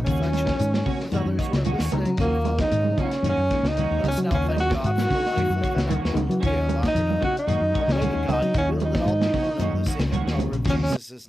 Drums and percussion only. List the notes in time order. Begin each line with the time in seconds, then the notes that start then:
0.06 kick, closed hi-hat, high conga, shekere
0.22 snare
0.33 closed hi-hat, high conga, shekere
0.47 kick, snare, low conga
0.59 closed hi-hat, high conga, shekere
0.74 snare, high conga
0.86 kick, open hi-hat, low conga, shekere
1.00 snare
1.12 closed hi-hat, high conga, shekere
1.39 kick, closed hi-hat, shekere
1.53 snare, closed hi-hat
1.64 closed hi-hat, high conga, shekere
1.79 snare
1.91 closed hi-hat, high conga, low conga, shekere
2.05 closed hi-hat
2.17 kick, closed hi-hat, high conga, shekere
2.45 closed hi-hat, high conga, shekere
2.58 kick, snare, closed hi-hat, low conga
2.71 closed hi-hat, high conga, shekere
2.85 high conga
2.97 kick, closed hi-hat, low conga, shekere
3.11 snare, closed hi-hat
3.24 closed hi-hat, high conga, shekere
3.50 kick, snare, closed hi-hat, shekere
3.65 snare
3.77 closed hi-hat, high conga, shekere
4.04 closed hi-hat, high conga, low conga, shekere
4.18 closed hi-hat
4.31 kick, closed hi-hat, high conga, shekere
4.57 snare, closed hi-hat, high conga, shekere
4.71 kick, snare, low conga
4.84 closed hi-hat, high conga, shekere
4.98 snare, high conga
5.11 kick, snare, open hi-hat, high conga, low conga, shekere
5.26 snare
5.37 closed hi-hat, high conga, shekere
5.64 kick, closed hi-hat, shekere
5.78 snare, closed hi-hat
5.90 closed hi-hat, high conga, shekere
6.05 snare
6.16 closed hi-hat, high conga, low conga, shekere
6.31 closed hi-hat
6.42 kick, closed hi-hat, high conga, shekere
6.69 closed hi-hat, high conga, shekere
6.83 kick, snare, closed hi-hat
6.96 closed hi-hat, high conga, shekere
7.10 high conga
7.22 kick, closed hi-hat, low conga, shekere
7.37 closed hi-hat
7.48 closed hi-hat, shekere
7.75 kick, closed hi-hat, shekere
7.89 snare
8.02 closed hi-hat, high conga, shekere
8.28 closed hi-hat, high conga, low conga, shekere
8.42 closed hi-hat
8.54 kick, closed hi-hat, shekere
8.80 closed hi-hat, high conga, shekere
8.95 kick, snare
9.07 closed hi-hat, high conga, shekere
9.21 snare, high conga
9.34 kick, open hi-hat, low conga, shekere
9.59 closed hi-hat, high conga, shekere
9.86 kick, snare, closed hi-hat, shekere
9.99 snare, closed hi-hat
10.12 closed hi-hat, high conga, shekere
10.28 snare
10.39 closed hi-hat, high conga, low conga, shekere
10.53 closed hi-hat
10.64 kick, crash, high conga, shekere
10.92 snare, closed hi-hat, high conga